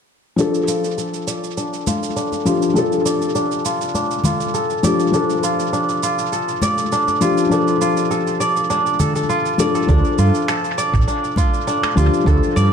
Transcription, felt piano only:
0.36 2.42 F3 medium
0.36 2.43 D4 medium
0.40 2.44 A4 medium
2.45 2.68 F3 medium
2.45 2.68 D4 medium
2.45 2.69 G4 medium
2.74 4.79 F3 medium
2.74 4.80 D4 medium
2.74 4.81 A4 medium
4.83 5.05 F3 medium
4.83 5.06 D4 medium
4.83 5.06 G4 medium
5.12 7.17 F3 medium
5.12 7.18 D4 medium
5.16 7.19 A4 medium
7.21 7.43 F3 medium
7.21 7.43 D4 medium
7.21 7.44 G4 medium
7.49 9.55 F3 medium
7.49 9.56 D4 medium
7.49 9.57 A4 medium
9.58 9.85 F3 medium
9.58 9.85 D4 medium
9.58 9.86 A4 medium
9.87 11.93 F3 medium
9.87 11.93 D4 medium
9.91 11.95 A4 medium
11.96 12.18 F3 medium
11.96 12.18 D4 medium
11.96 12.19 G4 medium
12.24 12.72 F3 medium
12.24 12.72 D4 medium
12.24 12.72 A4 medium

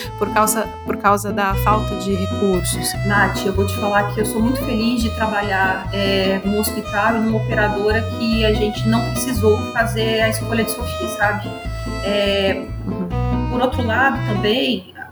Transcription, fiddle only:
0.05 1.07 A4 loud
1.52 1.75 B4 loud
1.73 2.11 D#5 loud
2.12 2.55 D#5 loud
2.54 2.75 E5 medium
2.76 2.96 F#5 medium
2.95 3.39 E5 loud
3.37 3.56 D#5 medium
3.57 4.01 D#5 loud
4.00 4.15 B4 loud
4.16 4.22 C5 medium
4.21 4.41 B4 medium
4.39 4.63 C5 loud
4.62 5.00 D#5 medium
5.02 5.44 D#5 loud
5.43 5.66 E5 medium
5.64 5.84 F5 medium
5.85 6.25 E5 loud
6.24 6.43 D#5 medium
6.44 6.69 F5 medium
6.67 6.84 E5 medium
6.85 7.09 D#5 loud
7.08 7.31 E5 medium
7.30 7.53 B4 medium
7.51 7.89 D#5 medium
7.90 8.34 D#5 medium
8.33 8.57 E5 loud
8.55 8.76 F#5 medium
8.75 9.17 E5 loud
9.16 9.35 D#5 loud
9.35 9.80 D#5 loud
9.79 9.99 B4 medium
9.99 10.20 B4 medium
10.18 10.35 C5 loud
10.33 10.42 E5 medium
10.40 10.80 D#5 medium
10.80 11.24 D#5 loud
11.23 11.43 E5 medium
11.43 11.67 F5 medium
11.65 12.91 E5 loud
13.11 13.34 B3 loud
13.33 13.71 D#4 loud
13.72 13.81 D#4 medium
13.79 13.87 E4 medium
13.86 14.16 D#4 medium
14.15 14.37 E4 loud
14.35 14.53 F#4 medium

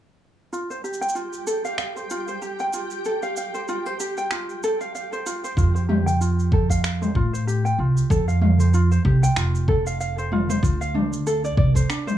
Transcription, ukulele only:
0.53 0.68 F4 medium
0.70 0.83 C5 medium
0.84 1.01 G4 medium
1.01 1.14 G5 medium
1.15 1.46 F4 medium
1.47 1.63 A4 medium
1.65 1.77 F5 medium
1.78 1.94 F5 medium
1.96 2.09 C5 medium
2.11 2.26 F4 medium
2.28 2.41 C5 medium
2.42 2.59 G4 medium
2.60 2.72 G5 medium
2.73 3.04 F4 medium
3.06 3.21 A4 medium
3.23 3.35 F5 medium
3.37 3.53 F5 medium
3.54 3.67 C5 medium
3.69 3.84 F4 loud
3.86 3.99 C5 medium
4.00 4.17 G4 medium
4.18 4.30 G5 medium
4.32 4.62 F4 medium
4.64 4.79 A4 loud
4.81 4.93 F5 medium
4.95 5.11 F5 medium
5.13 5.25 C5 medium
5.26 5.42 F4 medium
5.44 5.57 C5 medium
5.57 5.73 F4 medium
5.75 5.88 C5 medium
5.89 6.06 G4 medium
6.06 6.19 G5 medium
6.21 6.51 F4 medium
6.53 6.69 A4 medium
6.70 6.83 F5 medium
6.84 7.00 F5 medium
7.02 7.14 C5 medium
7.16 7.32 F4 medium
7.33 7.46 C5 medium
7.47 7.64 G4 medium
7.65 7.77 G5 medium
7.79 8.09 F4 medium
8.11 8.26 A4 medium
8.28 8.40 F5 medium
8.42 8.58 F5 medium
8.60 8.72 C5 medium
8.74 8.90 F4 medium
8.91 9.04 C5 medium
9.05 9.22 G4 medium
9.23 9.35 G5 medium
9.37 9.67 F4 medium
9.68 9.84 A4 medium
9.87 9.99 F5 medium
10.00 10.16 F5 medium
10.18 10.30 C5 medium
10.32 10.48 F4 medium
10.50 10.62 C5 medium
10.63 10.80 F4 medium
10.81 10.93 F5 medium
10.95 11.25 D4 medium
11.27 11.42 A4 medium
11.44 11.57 D5 medium
11.58 11.74 D5 medium
11.76 11.88 C5 medium
11.89 12.05 D4 loud
12.07 12.17 C5 medium

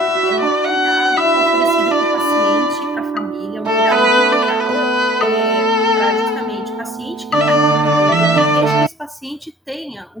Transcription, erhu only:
0.00 0.40 E5 medium
0.40 0.66 D5 medium
0.64 1.19 F#5 medium
1.17 1.66 E5 medium
1.67 1.93 E5 medium
1.92 2.17 D5 medium
2.18 2.89 D5 medium
3.67 3.93 A4 medium
3.92 4.34 B4 loud
4.32 4.44 D5 medium
4.42 4.50 B4 medium
4.48 4.62 A4 medium
4.60 4.68 B4 medium
4.68 5.23 B4 medium
5.21 6.81 A4 medium
7.33 7.43 D5 medium
7.41 7.49 E5 medium
7.48 7.85 D5 medium
7.87 8.14 D5 medium
8.12 8.40 E5 medium
8.38 8.63 D5 medium
8.67 8.88 A4 medium

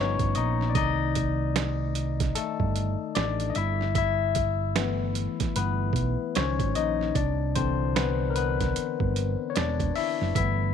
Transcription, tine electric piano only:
0.00 0.71 F3 medium
0.00 0.72 B3 medium
0.00 0.33 C#4 medium
0.00 0.36 D#4 medium
0.00 0.36 C#5 loud
0.35 0.68 D#4 medium
0.35 0.71 D#5 medium
0.70 0.75 D5 medium
0.75 1.91 D#3 medium
0.75 1.92 A3 soft
0.75 2.32 D#4 medium
0.75 1.92 D5 medium
0.75 2.40 D#5 loud
2.35 3.12 A3 medium
2.35 3.18 A4 medium
3.15 3.48 D4 medium
3.15 3.51 D5 loud
3.50 3.55 D#5 medium
3.56 3.94 E4 medium
3.56 3.95 E5 loud
3.96 5.52 E4 medium
3.96 5.51 E5 loud
4.76 5.33 E3 medium
4.76 5.33 A3 soft
4.76 5.33 B3 medium
5.56 6.32 B3 medium
5.56 6.32 B4 medium
6.36 6.92 D#3 medium
6.36 6.93 F3 soft
6.36 6.74 C#4 medium
6.36 6.93 C5 medium
6.36 6.77 C#5 medium
6.76 7.14 D#4 medium
6.76 7.17 D#5 medium
7.15 7.53 D4 medium
7.15 7.52 D5 medium
7.55 8.72 D3 medium
7.55 8.72 E3 soft
7.55 7.94 C4 medium
7.55 8.72 D4 medium
7.55 7.96 C5 medium
7.96 8.29 B3 medium
7.96 8.31 B4 medium
8.30 8.35 A#4 medium
8.36 9.47 B3 medium
8.36 9.53 B4 medium
9.50 9.55 C#5 medium
9.55 9.94 D4 medium
9.55 9.96 D5 medium
9.96 10.15 E4 medium
9.96 10.13 E5 loud
10.36 10.74 E3 medium
10.36 10.74 A3 soft
10.36 10.74 B3 medium
10.36 10.74 E4 medium
10.36 10.74 E5 medium

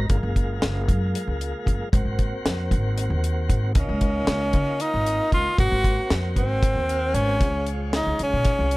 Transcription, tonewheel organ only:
0.09 1.89 G#3 medium
0.09 1.89 A#3 medium
0.09 1.89 F4 medium
1.92 3.72 A#3 medium
1.92 3.73 C4 medium
1.92 3.73 F#4 medium
3.76 5.55 A#3 medium
3.76 5.56 D#4 medium
3.76 5.56 F4 medium
5.59 7.38 A#3 medium
5.59 7.38 C4 medium
5.59 7.39 F#4 medium
6.90 7.14 F5 medium
7.15 7.40 G#5 medium
7.40 8.77 G#3 medium
7.40 8.77 C#4 soft
7.40 8.77 F4 medium

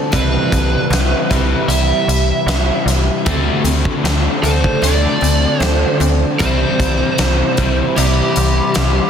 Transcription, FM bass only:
0.13 0.37 C2 medium
0.53 0.76 C2 medium
0.90 1.14 C2 medium
1.31 1.55 C2 loud
1.68 1.92 C2 medium
2.08 2.32 C2 medium
2.46 2.71 C2 medium
2.86 3.10 C2 medium
3.26 3.50 D2 medium
3.64 3.89 D2 medium
4.04 4.28 D2 medium
4.43 4.67 D2 medium
4.82 5.07 D2 medium
5.22 5.46 D2 medium
5.60 5.85 D2 loud
6.00 6.24 D2 loud
6.41 6.65 C2 loud
6.79 7.03 C2 medium
7.19 7.43 C2 loud
7.58 7.82 C2 loud
7.97 8.21 C2 loud
8.37 8.61 C2 medium
8.77 9.00 C2 medium

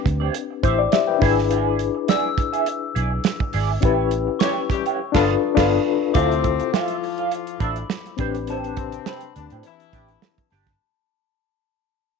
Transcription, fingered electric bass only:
0.06 0.28 D2 loud
0.64 0.86 A1 medium
1.22 1.88 G#1 medium
2.96 3.18 B1 medium
3.54 3.76 G#1 medium
3.83 4.27 A1 loud
5.15 5.34 G1 medium
5.57 5.77 G1 medium
6.15 6.59 D2 loud
7.60 7.83 A1 medium
8.19 8.97 A1 loud
9.36 9.48 D2 medium
9.52 9.61 A2 medium
9.93 10.15 A1 medium
10.52 10.74 G1 medium

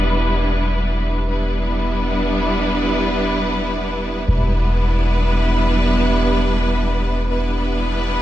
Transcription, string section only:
0.00 1.27 G3 medium
0.00 1.27 B3 medium
0.00 1.26 D4 medium
0.00 1.27 E4 medium
0.00 1.27 B4 medium
1.28 4.26 G3 medium
1.28 4.26 B3 medium
1.28 4.26 D4 medium
1.28 4.26 E4 medium
1.28 4.26 B4 medium
4.28 7.27 G3 medium
4.28 7.26 B3 medium
4.28 7.26 D4 medium
4.28 7.26 E4 medium
4.28 7.26 B4 medium
7.28 8.21 G3 medium
7.28 8.21 B3 medium
7.28 8.21 D4 medium
7.28 8.21 E4 medium
7.28 8.21 B4 medium

